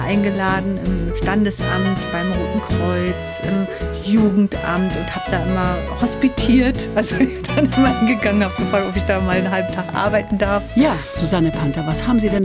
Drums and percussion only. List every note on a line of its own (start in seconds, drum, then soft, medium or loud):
0.12 ride medium
0.49 snare medium
0.49 hi-hat pedal medium
0.49 ride medium
0.85 ride medium
1.22 snare medium
1.22 hi-hat pedal medium
1.22 ride medium
1.59 ride medium
1.96 snare medium
1.96 hi-hat pedal medium
1.96 ride medium
2.20 ride medium
2.33 ride medium
2.70 snare medium
2.70 hi-hat pedal medium
2.70 ride medium
2.94 ride soft
3.07 ride medium
3.44 snare medium
3.44 hi-hat pedal medium
3.44 ride medium
3.81 ride medium
4.17 snare medium
4.17 hi-hat pedal medium
4.17 ride medium
4.54 ride medium
4.90 snare medium
4.90 hi-hat pedal medium
4.90 ride medium
5.14 ride soft
5.27 ride medium
5.64 snare medium
5.64 hi-hat pedal medium
5.64 ride medium
6.01 ride medium
6.37 snare medium
6.37 hi-hat pedal medium
6.37 ride medium
6.62 ride medium
6.74 ride medium
7.12 snare medium
7.12 hi-hat pedal medium
7.12 ride medium
7.36 ride soft
7.48 ride medium
7.85 snare medium
7.85 hi-hat pedal medium
7.85 ride medium
8.10 ride soft
8.22 ride medium
8.58 snare medium
8.58 hi-hat pedal medium
8.58 ride medium
8.83 ride soft
8.95 ride medium
9.19 kick medium
9.32 snare medium
9.32 hi-hat pedal medium
9.32 ride medium
9.56 ride medium
9.69 snare soft
9.93 snare medium
10.06 floor tom medium
10.06 hi-hat pedal medium
10.30 floor tom medium
10.42 kick medium
10.42 crash medium
10.79 snare medium
10.79 hi-hat pedal medium
10.79 ride medium
11.16 ride medium
11.54 snare medium
11.54 hi-hat pedal medium
11.54 ride medium
11.78 ride soft
11.91 ride medium
12.27 snare medium
12.27 hi-hat pedal medium
12.27 ride medium